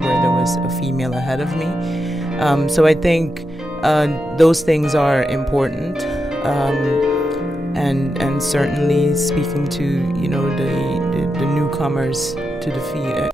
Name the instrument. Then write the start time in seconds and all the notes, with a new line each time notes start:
harp
Already playing: A#1 F3 C4 F4 C5 C6
0.00 D4 D5 F5 A#5
1.12 G5
1.39 A#1 F3
1.45 C4 D4
1.50 C5 D5 F5
2.21 A#1 F3
2.26 C4 D4
2.31 F4 A#4 D5
3.59 D#4 C5
4.04 A#4 F5
4.83 C2 G4 D#5
5.21 C3
5.58 D4
5.95 C4 F4 D5
6.31 D4 D#4 C5
6.51 D4 A#4
6.67 C4 A4
6.84 D4 A#4
7.02 C2 F4 C5
7.39 F3
7.76 D4
8.15 A3 D#4 C5
8.56 F3 A4 F5
8.95 A3
9.29 A#1 F4 C#5
9.64 F3
9.97 C4
10.33 G#3 D#4 C5
10.50 C4 G#4
10.67 F3 C#4 A#4
11.01 G#3
11.34 A#1 D#4 A#4
11.70 D#3
12.02 C4
12.36 G3 F4 D5
12.70 D#3 D#4 C5
13.04 G3 G4 D#5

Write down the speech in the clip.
where there was a female ahead of me. Um, so I think uh, those things are important. Um, and and certainly speaking to you know the the, the newcomers to the fee, uh,